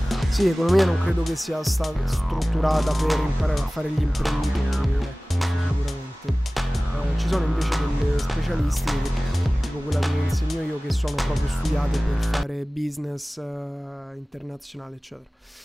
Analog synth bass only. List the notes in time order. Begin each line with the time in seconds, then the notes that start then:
Already playing: F1
0.23 F1
0.69 F2
1.95 F1
2.41 A1
3.28 F1
3.97 F1
4.44 C2
4.55 C2
4.84 F1
5.30 F2
6.57 F1
7.03 A1
7.90 F1
8.30 D#1
8.76 F1
8.87 D#1
9.05 F1
9.34 F2
9.46 F1
9.91 F2
11.18 F1
11.65 A1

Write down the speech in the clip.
Sì, economia non credo che sia stata strutturata per imparare a fare gli imprenditori, ecco, questo sicuramente. Uh, ci sono invece delle specialistiche, che, tipo quella dove insegno io, che sono proprio studiate per fare business uh, internazionale, eccetera.